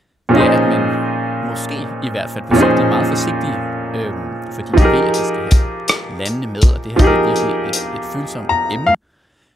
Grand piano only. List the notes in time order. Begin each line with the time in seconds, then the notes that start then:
0.29 A#2 F3
0.34 C#4 D#4 G#4
0.40 C5
2.51 A#2 F3
2.56 C#4 D#4
2.60 G#4 C5
4.74 F3 D#4
4.79 G4 G#4
4.85 A#4
6.96 F3 D#4
7.01 G4 G#4
7.07 A#4
8.49 A#5
8.86 F5